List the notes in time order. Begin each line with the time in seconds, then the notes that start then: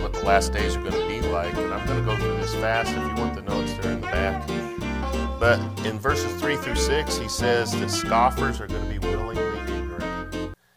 Already playing: F1
0.13 A4
0.23 C2 F3 C4 D#4
0.27 A4
0.58 F3 C4 D#4 F4 A4
0.89 F1 F3 C4 D#4 A4
1.21 D2 F3 C4 D#4 A4
1.43 F4
1.53 C2 F3 C4 D#4 A4
1.77 F4
1.85 A#1 F3 C4 D#4 A4
2.09 G4
2.18 A1 E3 G3 C4 E4 A4
2.41 A4
2.52 E3 G3 C4 E4 A4
2.74 G4
2.83 D2 D3 A#3 C4 F#4 C5
3.16 D3 A#3 C4 F#4 C5
3.48 G1 D3 F3 A#3 D4 G4 A#4
3.82 D3 F3 A#3 D4 G4
4.03 G4
4.14 D2 D3 F3 A#3 D4 G4
4.48 D3 F3 A#3 D4 F4 G4
4.78 C2 C3 G3 A#3 D4 E4 G4
5.02 C4
5.12 C3 G3 A#3 E4 G4
5.42 G2 C3 G3 A#3 E4 G4
5.77 C3 G3 A#3 E4 G4
6.08 F2 F3 C4 D#4 F4 A4
6.42 F3 C4 D#4 A4
6.62 D4
6.73 C2 F3 C4 D#4 A4
7.07 F3 C4 D#4 A4
7.38 G2 D3 F3 A#3 D4 G4
7.71 D3 F3 A#3 D4 F4 G4
7.93 E4
8.04 C2 C3 G3 A#3 E4 G4
8.37 C3 G3 A#3 E4 G4
8.69 F1 F3 C4 D#4 A4
9.02 F3 C4 D#4 F4 A4
9.33 C2 F3 C4 D#4 A4
9.56 F4
9.67 F3 C4 D#4 A4
9.98 F1 F3 C4 D#4 A4
10.32 F3 C4 D#4 A4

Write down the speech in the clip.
what the last days are going to be like. And I'm going to go through this fast. If you want the notes, they're in the back. But in verses 3 through 6, he says that scoffers are going to be willingly ignorant.